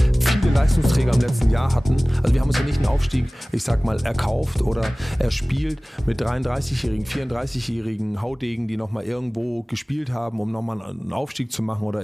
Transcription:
0.00 0.34 B1 medium
0.14 closed hi-hat medium
0.14 shaker soft
0.27 clap medium
0.27 closed hi-hat medium
0.27 high tom medium
0.27 shaker soft
0.42 0.77 E1 medium
0.42 closed hi-hat soft
0.42 high tom medium
0.42 shaker soft
0.55 kick medium
0.55 high tom medium
0.55 shaker medium
0.71 closed hi-hat medium
0.71 mid tom medium
0.71 shaker soft
0.84 1.19 B1 medium
0.84 mid tom medium
0.84 shaker soft
1.00 shaker soft
1.13 closed hi-hat soft
1.13 mid tom loud
1.13 shaker medium
1.21 closed hi-hat medium
1.28 closed hi-hat soft
1.28 mid tom medium
1.28 shaker soft
1.41 1.77 E1 medium
1.41 kick loud
1.41 shaker soft
1.57 shaker soft
1.70 shaker medium
1.85 2.19 E1 medium
1.85 shaker soft
1.99 shaker soft
2.14 shaker soft
2.27 2.62 B1 medium
2.27 kick loud
2.27 shaker medium
2.43 shaker soft
2.55 clap medium
2.55 shaker soft
2.71 3.05 E1 medium
2.71 shaker soft
2.84 kick medium
2.84 shaker medium
3.00 shaker soft
3.13 3.23 E1 medium
3.13 shaker soft
3.29 shaker soft
3.41 shaker medium
3.57 shaker soft
3.70 4.05 E1 medium
3.70 kick loud
3.70 shaker soft
3.86 shaker soft
3.99 shaker medium
4.14 4.48 E1 medium
4.14 shaker soft
4.27 shaker soft
4.43 shaker soft
4.56 4.91 B1 medium
4.56 kick medium
4.56 shaker medium
4.71 shaker soft
4.84 clap medium
4.84 shaker soft
4.99 5.34 E1 medium
4.99 shaker soft
5.13 kick medium
5.13 shaker medium
5.28 kick medium
5.28 shaker soft
5.41 5.51 E1 medium
5.41 shaker soft
5.57 kick medium
5.57 shaker soft
5.70 shaker medium
5.86 shaker soft
5.98 6.34 E1 medium
5.98 kick loud
5.98 shaker soft
6.14 shaker soft
6.27 shaker medium
6.43 6.77 E1 medium
6.43 shaker soft
6.56 shaker soft
6.71 shaker soft
6.84 7.20 B1 medium
6.84 kick loud
6.84 shaker medium
7.00 shaker soft
7.13 clap medium
7.13 shaker soft
7.28 7.62 E1 medium
7.28 shaker soft
7.41 kick medium
7.41 shaker medium
7.57 shaker soft
7.70 7.80 E1 medium
7.70 shaker soft
7.86 shaker soft
7.99 shaker medium
8.14 shaker soft
8.27 8.62 E1 medium
8.27 kick loud
8.27 shaker soft
8.43 shaker soft
8.56 shaker medium
8.71 9.05 E1 medium
8.71 shaker soft
8.85 shaker soft
9.00 shaker soft
9.13 9.48 B1 medium
9.13 kick medium
9.13 shaker medium
9.29 shaker soft
9.41 clap medium
9.41 shaker soft
9.57 9.91 E1 medium
9.57 shaker soft
9.70 kick medium
9.70 shaker medium
9.86 kick medium
9.86 shaker soft
9.98 10.08 E1 medium
9.98 shaker soft
10.14 kick medium
10.14 shaker soft
10.27 shaker medium
10.43 shaker soft

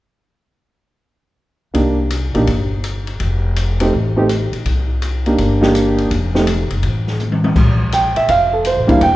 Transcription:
1.74 2.31 C2 medium
1.74 1.96 A#3 soft
1.74 1.96 D4 soft
1.74 1.96 D#4 soft
1.74 1.96 G4 soft
1.74 kick soft
1.74 ride soft
2.10 hi-hat pedal medium
2.10 ride medium
2.34 2.46 A#1 medium
2.34 2.46 A#3 medium
2.34 2.46 D4 soft
2.34 2.46 D#4 soft
2.34 2.46 G4 medium
2.34 ride soft
2.47 3.16 G1 medium
2.47 kick soft
2.47 ride soft
2.84 hi-hat pedal soft
2.84 ride soft
3.07 ride soft
3.20 3.89 F1 medium
3.20 kick soft
3.20 ride soft
3.56 hi-hat pedal soft
3.56 ride medium
3.80 3.91 A3 medium
3.80 3.91 C4 medium
3.80 3.92 D#4 medium
3.80 3.92 G4 medium
3.80 ride medium
3.93 4.49 A1 medium
3.93 kick soft
4.16 4.28 A3 medium
4.16 4.28 C4 medium
4.16 4.28 D#4 medium
4.16 4.28 G4 medium
4.29 hi-hat pedal soft
4.29 ride medium
4.52 4.64 A#1 medium
4.52 ride soft
4.66 5.34 C2 medium
4.66 kick soft
4.66 ride soft
5.02 hi-hat pedal soft
5.02 ride medium
5.26 5.60 A#3 medium
5.26 5.60 D4 soft
5.26 5.60 D#4 soft
5.26 5.60 G4 medium
5.26 ride soft
5.38 6.07 G1 medium
5.38 kick soft
5.38 ride soft
5.61 6.08 A#3 medium
5.61 6.08 D4 medium
5.61 6.08 D#4 medium
5.61 6.08 G4 medium
5.61 snare soft
5.75 hi-hat pedal medium
5.75 ride soft
5.98 ride soft
6.11 6.67 F1 medium
6.11 kick soft
6.11 ride soft
6.35 6.46 A3 medium
6.35 6.46 C4 medium
6.35 6.46 D#4 medium
6.35 6.46 G4 medium
6.35 snare soft
6.47 hi-hat pedal medium
6.47 ride medium
6.70 6.82 F#1 medium
6.70 ride soft
6.83 7.52 A1 medium
6.83 kick soft
6.83 ride soft
7.07 snare soft
7.19 hi-hat pedal medium
7.19 mid tom soft
7.32 high tom soft
7.44 high tom medium
7.56 8.12 A#1 medium
7.56 kick medium
7.56 crash medium
7.92 8.16 G5 medium
7.92 hi-hat pedal medium
7.92 ride medium
8.16 8.28 E5 medium
8.16 muted upright bass stroke soft
8.16 ride soft
8.28 8.73 F1 medium
8.28 8.52 F5 medium
8.28 kick soft
8.28 ride medium
8.53 8.65 A4 medium
8.65 8.89 C5 medium
8.65 hi-hat pedal medium
8.65 ride medium
8.76 8.88 A1 medium
8.87 9.00 F1 medium
8.87 8.99 G3 medium
8.87 9.00 A#3 medium
8.87 8.99 D4 medium
8.87 9.00 E4 medium
8.87 9.02 F5 medium
8.87 kick soft
8.87 ride soft
9.01 9.15 E1 medium
9.01 9.15 G5 medium
9.01 kick soft
9.01 ride medium

